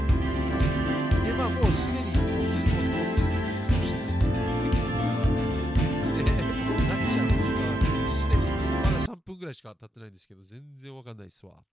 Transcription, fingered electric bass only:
0.09 D2
0.34 D2
0.73 D2
0.86 D3
1.11 D2
1.37 F2
1.63 D2
1.89 E2
2.15 F2
2.40 F2
2.79 F2
2.92 F3
3.17 F2
3.44 G2
3.83 F3
4.08 F2
4.21 A#1
4.47 A#1
4.86 A#1
4.98 A#2
5.24 A#1
5.50 D2
6.01 A1
6.53 A1
6.91 A1
7.04 A2
7.29 G2
7.55 G1
7.81 A1
8.07 C#2
8.33 D2
8.59 D2
8.97 D2

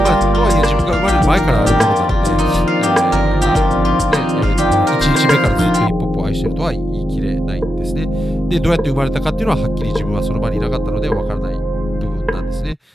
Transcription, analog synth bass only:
Already playing: G1
0.21 G1
1.08 A#1
1.22 G1
1.66 G1
2.09 G1
2.54 F1
3.12 G1
3.55 G1
4.00 G1
4.43 G1
4.71 G2
5.00 D1
5.45 F1
5.88 F1

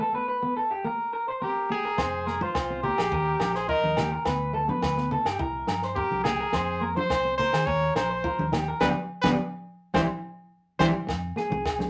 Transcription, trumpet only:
1.43 G4
1.71 G#4
2.43 F4
2.83 G4
3.55 G#4
3.69 A#4
5.95 G4
6.24 G#4
6.97 C5
7.38 C5
7.66 C#5
7.96 C5
8.80 B4
9.22 B4
9.94 C5
10.79 C5

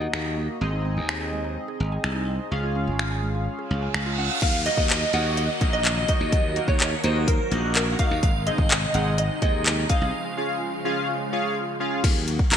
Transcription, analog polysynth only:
Already playing: A#3 D#4 F#4 D#5
0.61 C4 D#4 G#4 D#5
2.51 C#4 F4 G#4 F5
4.66 A#3 D#4 F#4 D#5
5.13 A#3 D#4 F#4 D#5
5.61 A#3 D#4 F#4 D#5
6.08 A#3 D#4 F#4 D#5
6.56 A#3 D#4 F#4 A#4
7.04 A#3 D#4 F#4 D#5
7.51 A#3 D#4 F#4 D#5
7.99 A#3 D#4 F#4 D#5
8.47 C4 D#4 G#4 D#5
8.94 C4 D#4 G#4 D#5
9.42 C4 D#4 G#4 D#5
9.89 C4 D#4 G#4 D#5
10.37 C#4 F4 G#4 F5
10.85 C#4 F4 G#4 F5
11.32 C#4 F4 G#4 F5
11.80 C#4 F4 G#4 F5

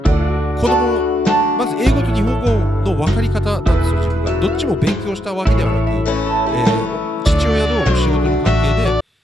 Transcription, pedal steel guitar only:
0.05 E4 A4 D5
0.30 F#4
1.86 F#4 A4 D5
2.09 E4 C#5
3.66 E4 A4 B4
3.87 G#4
5.45 E4 G#4 C#5
5.67 A4
7.26 E4 A4 C#5
7.48 F#4 D5

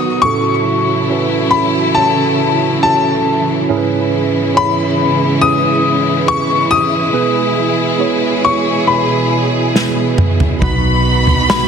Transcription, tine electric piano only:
Already playing: B3 D#4 F#4 A4 A#4 B4 C#5
0.23 A2 C#4 E4 F#4 A4
1.09 C#4 E4 F#4 B4
1.53 C#4 E4 F#4 A4
1.97 C#4 E4 F#4 A4
2.83 C#4 E4 F#4 A4
3.69 G#2 C#4 E4 G#4 A#4
3.77 B4
4.54 C#4 E4 G#4 C#5
4.96 C#4 E4 G#4 B4
5.40 C#4 E4 G#4 B4
6.27 C#4 E4 G#4
7.12 B2 B3 E4 G#4 B4
7.98 B3 E4 G#4 C#5
8.43 B3 E4 G#4 C#5
8.86 B3 E4 G#4 B4
9.74 B3 E4 G#4 B4
10.61 B3 D#4 F#4 B4
11.48 B3 D#4 F#4 B4

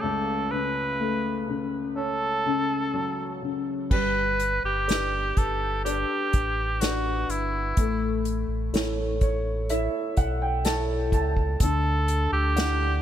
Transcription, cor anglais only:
0.01 A4
0.51 B4
1.97 A4
3.92 B4
4.65 G4
5.38 A4
5.85 G4
6.82 F#4
7.30 E4
11.62 A4
12.33 G4

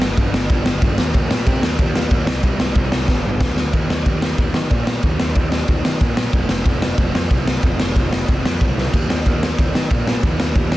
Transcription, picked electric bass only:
0.03 G1
0.17 G1
0.33 G1
0.50 G1
0.65 G1
0.82 G1
0.98 D#2
1.14 D#2
1.30 A#2
1.47 C3
1.62 D#2
1.79 D#2
1.95 D#2
2.11 D#2
2.28 C2
2.43 C2
2.61 C2
2.75 C2
2.93 C2
3.08 G1
3.25 G1
3.41 D2
3.74 D#2
3.90 D#2
4.06 D#2
4.38 D#2
4.56 D#3
4.71 A#2
5.03 D#2
5.21 D#2
5.36 D#2
5.68 D#2
5.86 D#3
6.01 A#2
6.33 F1
6.49 F1
6.66 F1
6.98 F1
7.14 F2
7.31 C2
7.63 F1
7.81 F1
7.96 F1
8.29 F1
8.45 F2
8.61 C2
8.93 D#2
9.11 D#2
9.26 D#2
9.59 D#2
9.75 D#3
9.91 A#2
10.23 D#2
10.40 D#2
10.55 D#2

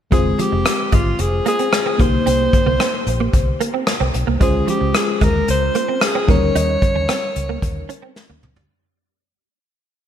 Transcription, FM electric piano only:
0.11 G#3 C4 F4 C5
1.98 A#3 D#4 G4 C5
4.40 G#3 C#4 F4 C5
6.28 G3 C#4 D#4 A#4

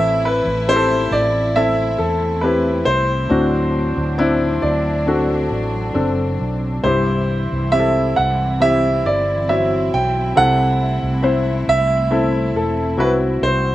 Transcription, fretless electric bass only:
Already playing: A1
0.46 A1
1.11 A1
1.99 E2
2.86 C2
3.31 D2
3.97 D2
4.63 D2
5.51 A1
5.95 F#1
6.40 B1
6.84 C2
7.52 C2
8.18 C2
9.05 G1
9.94 B1
10.37 C2
11.03 C2
11.68 C2
12.54 E1
12.98 C2
13.42 C2

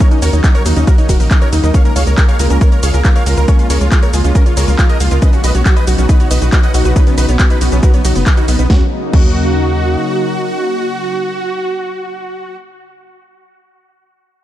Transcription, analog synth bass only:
0.22 D#2
0.33 D#2
0.66 D#2
0.77 D#2
1.09 D#1
1.20 A#1
1.53 D#2
1.63 D#2
1.96 C#2
2.07 C#2
2.39 C#2
2.50 C#2
2.83 C#2
2.94 C#2
3.26 C#2
3.37 C#2
3.70 C#2
3.81 C#2
4.13 C#2
4.24 C#2
4.57 C#2
4.68 C#2
5.00 C#2
5.11 C#2
5.44 B1
5.55 B1
5.87 B1
5.98 B1
6.31 B1
6.42 B1
6.74 B1
6.85 B1
7.18 B1
7.29 B1
7.61 B1
7.72 B1
8.05 B1
8.16 F#1
8.48 B1
8.59 B1
8.70 D#2
9.13 D#2

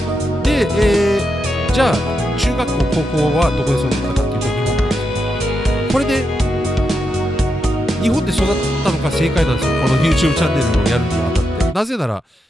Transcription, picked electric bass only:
Already playing: F#1
0.20 F#1
0.45 E1
0.69 E1
0.94 E1
1.19 E1
1.44 E1
1.69 F#1
1.93 E1
2.18 A#1
2.43 B1
2.67 B1
2.92 B1
3.17 B1
3.42 B1
3.66 C#2
3.91 B1
4.16 G#1
4.66 G#1
4.91 G#1
5.15 G#1
5.40 G#1
5.65 G#1
5.90 G#1
6.15 E1
6.39 F#1
6.64 F#1
6.89 F#1
7.14 F#1
7.39 F#1
7.64 G#1
7.89 F#1
8.13 B1
8.38 C#2
8.63 C#2
8.87 C#2
9.12 C#2
9.37 C#2
9.62 C#2
9.87 C#2
10.12 C#2
10.36 E2
10.61 E2
10.86 E2
11.11 E2
11.35 E2
11.61 E2

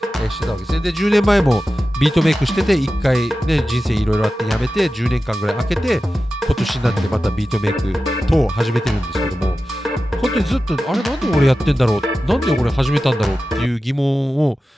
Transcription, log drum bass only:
0.15 A1
0.42 A#1
0.69 A#1
1.40 A1
1.67 A#1
2.61 C2
2.88 C2
3.58 D2
3.85 C2
4.51 A1
4.79 C2
5.06 F2
5.76 E2
6.03 F2
6.85 G2
6.97 F2
7.13 E2
7.24 A#1
7.94 C2
8.22 A#1
8.88 A1
9.15 A#1
9.42 A#1
10.12 A1
10.40 A#1
11.33 C2
11.60 C2
12.31 D2
12.58 C2
13.24 A1
13.51 C2

